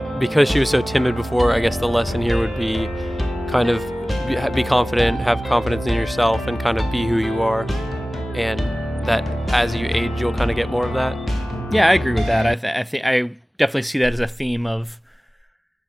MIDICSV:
0, 0, Header, 1, 6, 480
1, 0, Start_track
1, 0, Key_signature, -1, "minor"
1, 0, Tempo, 898204
1, 746, Time_signature, 4, 2, 24, 8
1, 6701, End_track
2, 0, Start_track
2, 0, Title_t, "Electric slide guitar"
2, 0, Program_c, 0, 29
2, 0, Note_on_c, 0, 72, 62
2, 271, Note_on_c, 0, 69, 71
2, 281, Note_off_c, 0, 72, 0
2, 607, Note_off_c, 0, 69, 0
2, 750, Note_on_c, 0, 74, 72
2, 1228, Note_off_c, 0, 74, 0
2, 1230, Note_on_c, 0, 72, 60
2, 1710, Note_on_c, 0, 67, 69
2, 1723, Note_off_c, 0, 72, 0
2, 1949, Note_on_c, 0, 70, 61
2, 1956, Note_off_c, 0, 67, 0
2, 2193, Note_on_c, 0, 72, 75
2, 2196, Note_off_c, 0, 70, 0
2, 2674, Note_on_c, 0, 79, 72
2, 2685, Note_off_c, 0, 72, 0
2, 2894, Note_off_c, 0, 79, 0
2, 2912, Note_on_c, 0, 72, 59
2, 3157, Note_off_c, 0, 72, 0
2, 3157, Note_on_c, 0, 74, 68
2, 3634, Note_on_c, 0, 81, 77
2, 3647, Note_off_c, 0, 74, 0
2, 3854, Note_off_c, 0, 81, 0
2, 3867, Note_on_c, 0, 67, 55
2, 4108, Note_off_c, 0, 67, 0
2, 4110, Note_on_c, 0, 69, 71
2, 4463, Note_off_c, 0, 69, 0
2, 4463, Note_on_c, 0, 67, 71
2, 4588, Note_on_c, 0, 74, 65
2, 4603, Note_off_c, 0, 67, 0
2, 6004, Note_off_c, 0, 74, 0
2, 6506, Note_on_c, 0, 77, 71
2, 6701, Note_off_c, 0, 77, 0
2, 6701, End_track
3, 0, Start_track
3, 0, Title_t, "Ambient pad"
3, 0, Program_c, 1, 92
3, 0, Note_on_c, 1, 57, 63
3, 0, Note_on_c, 1, 60, 62
3, 0, Note_on_c, 1, 64, 80
3, 722, Note_off_c, 1, 57, 0
3, 728, Note_off_c, 1, 64, 0
3, 745, Note_on_c, 1, 55, 77
3, 750, Note_on_c, 1, 65, 77
3, 1684, Note_off_c, 1, 60, 0
3, 1702, Note_on_c, 1, 58, 59
3, 2651, Note_off_c, 1, 65, 0
3, 2656, Note_off_c, 1, 58, 0
3, 2672, Note_on_c, 1, 48, 76
3, 2672, Note_on_c, 1, 62, 64
3, 2673, Note_on_c, 1, 64, 80
3, 3620, Note_off_c, 1, 62, 0
3, 3631, Note_on_c, 1, 60, 61
3, 4565, Note_off_c, 1, 55, 0
3, 4570, Note_off_c, 1, 48, 0
3, 4570, Note_off_c, 1, 64, 0
3, 4590, Note_on_c, 1, 57, 61
3, 4590, Note_on_c, 1, 65, 74
3, 4592, Note_on_c, 1, 50, 75
3, 6484, Note_off_c, 1, 60, 0
3, 6486, Note_off_c, 1, 57, 0
3, 6486, Note_off_c, 1, 65, 0
3, 6487, Note_off_c, 1, 50, 0
3, 6701, End_track
4, 0, Start_track
4, 0, Title_t, "Clean electric guitar"
4, 0, Program_c, 2, 27
4, 0, Note_on_c, 2, 57, 52
4, 0, Note_on_c, 2, 64, 45
4, 0, Note_on_c, 2, 69, 47
4, 26, Note_on_c, 2, 60, 45
4, 260, Note_off_c, 2, 57, 0
4, 266, Note_on_c, 2, 57, 52
4, 498, Note_off_c, 2, 60, 0
4, 500, Note_on_c, 2, 60, 52
4, 510, Note_off_c, 2, 69, 0
4, 747, Note_off_c, 2, 57, 0
4, 748, Note_off_c, 2, 64, 0
4, 750, Note_on_c, 2, 41, 60
4, 984, Note_off_c, 2, 60, 0
4, 986, Note_on_c, 2, 55, 53
4, 1232, Note_on_c, 2, 65, 60
4, 1466, Note_on_c, 2, 60, 52
4, 1709, Note_on_c, 2, 53, 50
4, 1938, Note_off_c, 2, 55, 0
4, 1945, Note_on_c, 2, 55, 53
4, 1949, Note_off_c, 2, 41, 0
4, 2179, Note_off_c, 2, 53, 0
4, 2186, Note_on_c, 2, 53, 56
4, 2419, Note_off_c, 2, 55, 0
4, 2425, Note_on_c, 2, 55, 52
4, 2431, Note_off_c, 2, 65, 0
4, 2666, Note_on_c, 2, 48, 56
4, 2667, Note_off_c, 2, 53, 0
4, 2667, Note_off_c, 2, 55, 0
4, 2905, Note_on_c, 2, 64, 50
4, 3148, Note_on_c, 2, 72, 58
4, 3336, Note_off_c, 2, 60, 0
4, 3387, Note_on_c, 2, 67, 54
4, 3628, Note_on_c, 2, 60, 60
4, 3859, Note_off_c, 2, 64, 0
4, 3865, Note_on_c, 2, 64, 56
4, 3866, Note_off_c, 2, 48, 0
4, 4104, Note_off_c, 2, 60, 0
4, 4106, Note_on_c, 2, 60, 60
4, 4341, Note_off_c, 2, 64, 0
4, 4347, Note_on_c, 2, 64, 53
4, 4586, Note_off_c, 2, 67, 0
4, 4587, Note_off_c, 2, 64, 0
4, 4587, Note_on_c, 2, 38, 58
4, 4603, Note_off_c, 2, 60, 0
4, 4603, Note_off_c, 2, 72, 0
4, 4827, Note_on_c, 2, 57, 55
4, 5068, Note_on_c, 2, 65, 60
4, 5306, Note_on_c, 2, 60, 57
4, 5545, Note_on_c, 2, 50, 54
4, 5780, Note_off_c, 2, 57, 0
4, 5785, Note_off_c, 2, 38, 0
4, 5786, Note_on_c, 2, 57, 52
4, 6019, Note_off_c, 2, 50, 0
4, 6025, Note_on_c, 2, 50, 57
4, 6258, Note_off_c, 2, 57, 0
4, 6264, Note_on_c, 2, 57, 50
4, 6265, Note_off_c, 2, 65, 0
4, 6504, Note_off_c, 2, 50, 0
4, 6504, Note_off_c, 2, 57, 0
4, 6504, Note_off_c, 2, 60, 0
4, 6505, Note_on_c, 2, 38, 50
4, 6701, Note_off_c, 2, 38, 0
4, 6701, End_track
5, 0, Start_track
5, 0, Title_t, "Fingered electric bass"
5, 0, Program_c, 3, 33
5, 0, Note_on_c, 3, 33, 63
5, 725, Note_off_c, 3, 33, 0
5, 748, Note_on_c, 3, 29, 65
5, 2647, Note_off_c, 3, 29, 0
5, 2665, Note_on_c, 3, 36, 69
5, 4564, Note_off_c, 3, 36, 0
5, 4588, Note_on_c, 3, 26, 60
5, 6483, Note_off_c, 3, 26, 0
5, 6504, Note_on_c, 3, 26, 65
5, 6701, Note_off_c, 3, 26, 0
5, 6701, End_track
6, 0, Start_track
6, 0, Title_t, "Drums"
6, 264, Note_on_c, 9, 38, 61
6, 264, Note_on_c, 9, 47, 58
6, 265, Note_on_c, 9, 36, 89
6, 317, Note_off_c, 9, 38, 0
6, 317, Note_off_c, 9, 47, 0
6, 319, Note_off_c, 9, 36, 0
6, 386, Note_on_c, 9, 43, 49
6, 439, Note_off_c, 9, 43, 0
6, 507, Note_on_c, 9, 43, 75
6, 560, Note_off_c, 9, 43, 0
6, 747, Note_on_c, 9, 36, 78
6, 748, Note_on_c, 9, 43, 65
6, 801, Note_off_c, 9, 36, 0
6, 802, Note_off_c, 9, 43, 0
6, 1110, Note_on_c, 9, 43, 55
6, 1164, Note_off_c, 9, 43, 0
6, 1228, Note_on_c, 9, 36, 84
6, 1281, Note_off_c, 9, 36, 0
6, 1469, Note_on_c, 9, 43, 68
6, 1522, Note_off_c, 9, 43, 0
6, 1708, Note_on_c, 9, 36, 82
6, 1710, Note_on_c, 9, 43, 66
6, 1761, Note_off_c, 9, 36, 0
6, 1764, Note_off_c, 9, 43, 0
6, 2188, Note_on_c, 9, 36, 83
6, 2189, Note_on_c, 9, 38, 58
6, 2189, Note_on_c, 9, 47, 61
6, 2241, Note_off_c, 9, 36, 0
6, 2242, Note_off_c, 9, 38, 0
6, 2242, Note_off_c, 9, 47, 0
6, 2308, Note_on_c, 9, 43, 51
6, 2361, Note_off_c, 9, 43, 0
6, 2425, Note_on_c, 9, 43, 68
6, 2478, Note_off_c, 9, 43, 0
6, 2666, Note_on_c, 9, 43, 67
6, 2668, Note_on_c, 9, 36, 91
6, 2720, Note_off_c, 9, 43, 0
6, 2721, Note_off_c, 9, 36, 0
6, 3028, Note_on_c, 9, 43, 64
6, 3081, Note_off_c, 9, 43, 0
6, 3148, Note_on_c, 9, 36, 84
6, 3202, Note_off_c, 9, 36, 0
6, 3388, Note_on_c, 9, 43, 60
6, 3441, Note_off_c, 9, 43, 0
6, 3627, Note_on_c, 9, 43, 59
6, 3629, Note_on_c, 9, 36, 82
6, 3681, Note_off_c, 9, 43, 0
6, 3682, Note_off_c, 9, 36, 0
6, 4109, Note_on_c, 9, 36, 92
6, 4110, Note_on_c, 9, 38, 59
6, 4110, Note_on_c, 9, 47, 66
6, 4162, Note_off_c, 9, 36, 0
6, 4164, Note_off_c, 9, 38, 0
6, 4164, Note_off_c, 9, 47, 0
6, 4230, Note_on_c, 9, 43, 50
6, 4284, Note_off_c, 9, 43, 0
6, 4349, Note_on_c, 9, 43, 66
6, 4403, Note_off_c, 9, 43, 0
6, 4588, Note_on_c, 9, 36, 77
6, 4589, Note_on_c, 9, 43, 64
6, 4642, Note_off_c, 9, 36, 0
6, 4642, Note_off_c, 9, 43, 0
6, 4949, Note_on_c, 9, 43, 59
6, 5002, Note_off_c, 9, 43, 0
6, 5064, Note_on_c, 9, 38, 59
6, 5067, Note_on_c, 9, 36, 76
6, 5118, Note_off_c, 9, 38, 0
6, 5121, Note_off_c, 9, 36, 0
6, 5183, Note_on_c, 9, 43, 64
6, 5236, Note_off_c, 9, 43, 0
6, 5304, Note_on_c, 9, 43, 61
6, 5358, Note_off_c, 9, 43, 0
6, 5547, Note_on_c, 9, 36, 94
6, 5547, Note_on_c, 9, 43, 71
6, 5600, Note_off_c, 9, 43, 0
6, 5601, Note_off_c, 9, 36, 0
6, 5787, Note_on_c, 9, 43, 56
6, 5840, Note_off_c, 9, 43, 0
6, 6026, Note_on_c, 9, 36, 88
6, 6027, Note_on_c, 9, 38, 41
6, 6079, Note_off_c, 9, 36, 0
6, 6080, Note_off_c, 9, 38, 0
6, 6146, Note_on_c, 9, 48, 40
6, 6200, Note_off_c, 9, 48, 0
6, 6264, Note_on_c, 9, 45, 65
6, 6318, Note_off_c, 9, 45, 0
6, 6389, Note_on_c, 9, 43, 63
6, 6442, Note_off_c, 9, 43, 0
6, 6504, Note_on_c, 9, 43, 62
6, 6504, Note_on_c, 9, 49, 73
6, 6505, Note_on_c, 9, 36, 81
6, 6558, Note_off_c, 9, 36, 0
6, 6558, Note_off_c, 9, 43, 0
6, 6558, Note_off_c, 9, 49, 0
6, 6701, End_track
0, 0, End_of_file